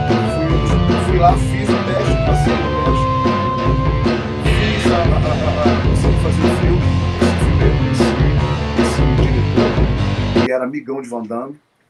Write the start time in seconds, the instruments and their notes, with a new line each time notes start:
Already playing: harmonica F#5
0.08 picked electric bass A2, distorted electric guitar A3, snare, clap, open hi-hat
0.27 picked electric bass D2, distorted electric guitar D3, harmonica E5
0.46 distorted electric guitar D3, harmonica D5, open hi-hat
0.50 picked electric bass D2, kick
0.69 picked electric bass F2, distorted electric guitar F3, kick
0.89 snare, clap, open hi-hat
1.07 picked electric bass D2, distorted electric guitar D3, kick
1.28 picked electric bass C2, distorted electric guitar C3, kick, open hi-hat
1.67 picked electric bass G2, distorted electric guitar G3, harmonica D5, snare, clap, open hi-hat
1.88 picked electric bass C2, distorted electric guitar C3
1.98 snare
2.07 picked electric bass C2, distorted electric guitar C3, harmonica E5, kick, open hi-hat
2.26 picked electric bass D2, distorted electric guitar D3, harmonica F#5, kick
2.45 picked electric bass D2, distorted electric guitar D3, harmonica G5, snare, clap, open hi-hat
2.67 harmonica C5
2.86 picked electric bass C2, distorted electric guitar C3, kick, open hi-hat
3.24 picked electric bass G2, distorted electric guitar G3, snare, clap, open hi-hat
3.44 picked electric bass C2, distorted electric guitar C3
3.56 snare
3.65 picked electric bass C2, distorted electric guitar C3, kick, open hi-hat
3.85 picked electric bass D2, distorted electric guitar D3, kick
4.04 picked electric bass D2, distorted electric guitar D3, snare, clap, open hi-hat
4.44 picked electric bass F1, distorted electric guitar F2 C3 F3, kick, crash
4.63 picked electric bass D2, distorted electric guitar F2 C3 F3
4.84 picked electric bass F1, distorted electric guitar F2 C3 F3, snare, clap, open hi-hat
5.04 picked electric bass F1, distorted electric guitar F2 C3 F3, kick
5.24 picked electric bass F1, distorted electric guitar F2 C3 F3, clap, open hi-hat
5.43 picked electric bass F1, distorted electric guitar F2 C3 F3
5.63 picked electric bass F1, distorted electric guitar F2 C3 F3, snare, clap, open hi-hat
5.83 picked electric bass F1, distorted electric guitar F2 C3 F3, kick
6.03 picked electric bass F1, distorted electric guitar F2 C3 F3, kick, open hi-hat
6.22 picked electric bass F1, distorted electric guitar F2 C3 F3
6.41 picked electric bass F1, distorted electric guitar F2 C3 F3, snare, clap, open hi-hat
6.61 picked electric bass F1, distorted electric guitar F2 C3 F3, kick
6.81 picked electric bass F1, distorted electric guitar F2 C3 F3, clap, open hi-hat
7.01 picked electric bass F1, distorted electric guitar F2 C3 F3
7.20 distorted electric guitar F2 C3 F3, picked electric bass F2, snare, clap, open hi-hat
7.41 picked electric bass E2, distorted electric guitar F2 C3 F3, kick
7.60 picked electric bass D2, distorted electric guitar D3 A3 D4, kick, open hi-hat
7.79 picked electric bass C3, distorted electric guitar D3 A3 D4
7.99 picked electric bass D2, distorted electric guitar D3 A3 D4, snare, clap, open hi-hat
8.19 picked electric bass D2, distorted electric guitar D3 A3 D4, kick
8.37 picked electric bass D2, distorted electric guitar D3 A3 D4, clap, open hi-hat
8.58 picked electric bass D2, distorted electric guitar D3 A3 D4
8.78 picked electric bass D2, distorted electric guitar D3 A3 D4, snare, clap, open hi-hat
8.98 picked electric bass D2, distorted electric guitar D3 A3 D4, kick
9.18 picked electric bass G1, distorted electric guitar G2 D3 G3, kick, open hi-hat
9.37 picked electric bass G1, distorted electric guitar G2 D3 G3
9.57 picked electric bass G1, distorted electric guitar G2 D3 G3, snare, clap, open hi-hat
9.77 picked electric bass G1, distorted electric guitar G2 D3 G3, kick
9.97 picked electric bass G1, distorted electric guitar G2 D3 G3, clap, open hi-hat
10.16 picked electric bass G1, distorted electric guitar G2 D3 G3
10.35 distorted electric guitar G2 D3 G3, picked electric bass G2, snare, clap, open hi-hat